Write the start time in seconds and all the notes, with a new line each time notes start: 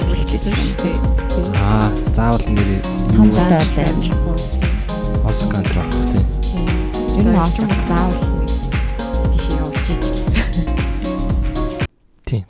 Already playing: A#3 C#4 G#4 C5 G#5
0.01 A#1 C#4 A#4 C5, kick, closed hi-hat, shaker
0.16 shaker
0.26 snare, closed hi-hat, open hi-hat
0.41 F1, shaker
0.53 kick, snare, clap, closed hi-hat, shaker
0.67 snare, shaker
0.78 A#3 C#4 G#4 A#4 C5, cross-stick, closed hi-hat, open hi-hat
0.93 A#1, shaker
1.04 kick, closed hi-hat, shaker
1.18 C#4 A#4, cross-stick, clap, shaker
1.29 A#1 A#3 C4 C#4 G#4, closed hi-hat, open hi-hat
1.44 shaker
1.55 kick, snare, clap, closed hi-hat, shaker
1.70 D#1 D#4 F#4, shaker
1.80 F#3 D#4 F4 C#5 F5, cross-stick, closed hi-hat, open hi-hat
1.95 snare, shaker
2.07 D#1, kick, closed hi-hat, shaker
2.22 shaker
2.32 closed hi-hat, open hi-hat
2.47 A#1 C#4 F4, shaker
2.58 kick, snare, clap, open hi-hat, shaker
2.72 shaker
2.83 F#3 C#4 D#4 F4 C#5, closed hi-hat, open hi-hat
2.98 D#1, closed hi-hat, shaker
3.09 kick, closed hi-hat, shaker
3.23 snare, clap, shaker
3.34 D#1 D#4 F4 F#4 C#5, snare, closed hi-hat, open hi-hat
3.49 snare, shaker
3.60 C#4 F4, kick, cross-stick, clap, shaker
3.74 D#1, shaker
3.85 F3 F#3 G#3 D#4, closed hi-hat, open hi-hat
4.00 snare, shaker
4.12 F1 F4 G#4 C5 D#5 G5, kick, closed hi-hat, shaker
4.27 shaker
4.37 snare, closed hi-hat, open hi-hat
4.52 C2, shaker
4.62 kick, snare, clap, closed hi-hat, shaker
4.78 snare, shaker
4.88 D#3 F3 G#3 D#4 G#4 C5, cross-stick, closed hi-hat, open hi-hat
5.03 F1, shaker
5.14 kick, closed hi-hat, shaker
5.29 G#4 C5, cross-stick, clap, shaker
5.40 F1 F3 G3 G#3 D#4, closed hi-hat, open hi-hat
5.54 shaker
5.65 kick, snare, clap, closed hi-hat, shaker
5.80 G#1 B3 G#4, shaker
5.90 F#3 G#3 A#3 B3 F#4 A#4 G#5, cross-stick, closed hi-hat, open hi-hat
6.05 snare, shaker
6.16 G#1, kick, closed hi-hat, shaker
6.32 shaker
6.43 closed hi-hat, open hi-hat
6.57 D#1 D#4 F#4, shaker
6.68 kick, snare, clap, open hi-hat, shaker
6.83 shaker
6.93 G#3 A#3 B3 D#4 F#4, closed hi-hat, open hi-hat
7.08 G#1, closed hi-hat, open hi-hat, shaker
7.19 kick, closed hi-hat, shaker
7.33 snare, clap, shaker
7.45 G#1, snare, closed hi-hat, open hi-hat
7.59 snare, shaker
7.71 G#3 F4, kick, cross-stick, snare, clap, closed hi-hat, shaker
7.85 G#1 G#3 A#3 B3 G#4, snare, shaker
7.96 G#3 A#3 B3 G#4, closed hi-hat, open hi-hat
8.10 A#3 C#4 G#4 C5, snare, shaker
8.22 A#1 C#4 A#4 C5, kick, closed hi-hat, shaker
8.36 shaker
8.47 snare, closed hi-hat, open hi-hat
8.62 F1, shaker
8.72 kick, snare, clap, closed hi-hat, shaker
8.87 snare, shaker
8.99 A#3 C#4 G#4 A#4 C5, cross-stick, closed hi-hat, open hi-hat
9.13 A#1, shaker
9.24 kick, closed hi-hat, shaker
9.39 C#4 A#4, cross-stick, clap, shaker
9.50 A#1 A#3 C4 C#4 G#4, closed hi-hat, open hi-hat
9.64 shaker
9.75 kick, snare, clap, closed hi-hat, shaker
9.90 D#1 D#4 F#4, shaker
10.01 F#3 D#4 F4 C#5 F5, cross-stick, closed hi-hat, open hi-hat
10.16 snare, shaker
10.27 D#1, kick, closed hi-hat, shaker
10.42 shaker
10.53 closed hi-hat, open hi-hat
10.67 A#1 C#4 F4, shaker
10.78 kick, snare, clap, open hi-hat, shaker
10.93 shaker
11.04 F#3 C#4 D#4 F4 C#5, closed hi-hat, open hi-hat
11.18 D#1, closed hi-hat, shaker
11.29 kick, closed hi-hat, shaker
11.44 snare, clap, shaker
11.55 D#1 D#4 F4 F#4 C#5, snare, closed hi-hat, open hi-hat
11.69 snare, shaker
11.81 C#4 F4, kick, cross-stick, clap, shaker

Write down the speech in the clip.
юм хэцүү ч юм дээ. Тий. Аа заавал нэр юу амжихгүй тий. Осака антер орох тий. Тий. Ер нь юм бол заавал нэг нэг тийш явж ижил. Тий.